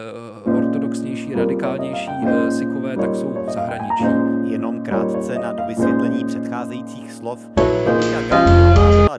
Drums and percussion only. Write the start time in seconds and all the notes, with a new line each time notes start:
7.57 ride
8.01 hi-hat pedal, ride
8.32 ride
8.47 ride
8.76 kick, ride
8.91 hi-hat pedal